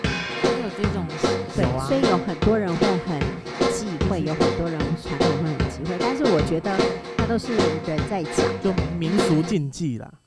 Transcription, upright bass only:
X:1
M:4/4
L:1/8
Q:"Swing" 1/4=151
K:Bbmix
V:1 name="Upright bass" clef=bass
B,,, z B,,, z F,, z G,, z | E,, z C, z A,, z G,, C,, | B,,, z B,,, z F,, z G,, z | B,, z G,, z E,, z D,, A,,, |
B,,, z B,,, z F,, z G,, z | B,, z G,, z E,, z D,, E,, |]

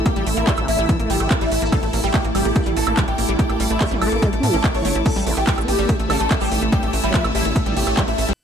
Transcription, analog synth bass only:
X:1
M:4/4
L:1/16
Q:1/4=144
K:none
V:1 name="Analog synth bass" clef=bass
z A,,, A,,, A,,, z A,,, A,,, A,,, z A,,, A,,, A,,, z A,,, A,,, A,,, | z A,,, A,,, A,,, z A,,, A,,, A,,, z A,,, A,,, A,,, z A,,, A,,, A,,, | z A,,, A,,, A,,, z A,,, A,,, A,,, z A,,, A,, A,,, z A,,, G,,, A,,, | z A,,, A,,, A,,, z A,,, A,,, A,,, z A,,, A,,, A,,, z A,,, A,,, A,,, |
z A,,, A,,, A,,, z A,,, A,,, A,,, z A,,, A,,, A,,, z A,,, A,,, A,,, |]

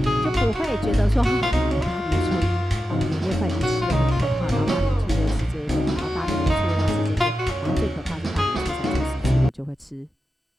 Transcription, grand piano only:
X:1
M:4/4
L:1/8
Q:"Swing" 1/4=202
K:Ebdor
V:1 name="Grand piano"
[D,G,CE] z4 [E,A,DF] z2 | z2 [D,G,CE] z3 [F,B,EG] z | z3 [D,G,CE] z2 [E,A,DF]2- | [E,A,DF] z [E,A,DF] z3 [D,G,CE] z |
z2 [E,A,DF] z3 [D,G,CE] z | z2 [E,A,DF] z3 [E,A,DA] z | z3 [D,G,CE] z4 | z3 [E,A,DF] z2 [=D,=G,C_F] [E,A,_D=F] |]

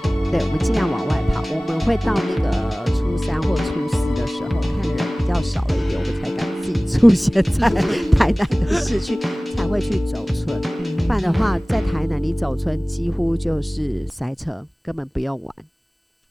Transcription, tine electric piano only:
X:1
M:4/4
L:1/16
Q:"Swing 16ths" 1/4=85
K:F#m
V:1 name="Tine electric piano"
[F,CEA]3 [F,CEA]6- [F,CEA] z [F,CEA]4 z | [B,DA]3 [B,DA]3 [B,DA]4- [B,DA] [B,DA]4 z | [F,CEA]3 [F,CEA]6- [F,CEA] z [F,CEA]4 z | [B,DA]3 [B,DA]3 [B,DA]4- [B,DA] [B,DA]4 z |
[F,CEA] z [F,CEA]12- [F,CEA]2 |]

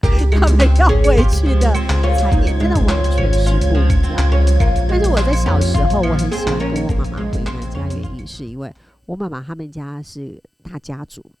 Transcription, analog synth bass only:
X:1
M:4/4
L:1/16
Q:"Swing 16ths" 1/4=105
K:Dblyd
V:1 name="Analog synth bass" clef=bass
D,,3 D,,3 A,,,3 D,,3 z D,,3 | D,,3 D,,3 A,,,3 D,,3 z D,,3 | B,,,3 B,,,3 F,,3 B,,,3 z B,,,3 | B,,,3 B,,,3 F,,3 B,,,3 z B,,,3 |]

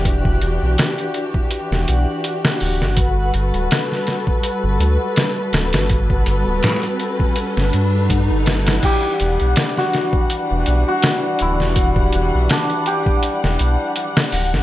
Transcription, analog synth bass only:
X:1
M:4/4
L:1/16
Q:"Swing 16ths" 1/4=82
K:Em
V:1 name="Analog synth bass" clef=bass
E,,,2 E,,, B,,, z4 z E,,, B,,, z3 D,,, G,,,- | G,,,2 G,,, D,,, z4 z G,,, D,, z3 D,,, G,,,- | G,,,2 G,,, D,,, z4 z G,,, G,,3 G,,,3 | z2 E,,, B,,, z4 z E,,, B,,, z3 D,,, E,,,- |
E,,,2 E,,, B,,, z4 z E,,, B,,, z3 D,,, G,,, |]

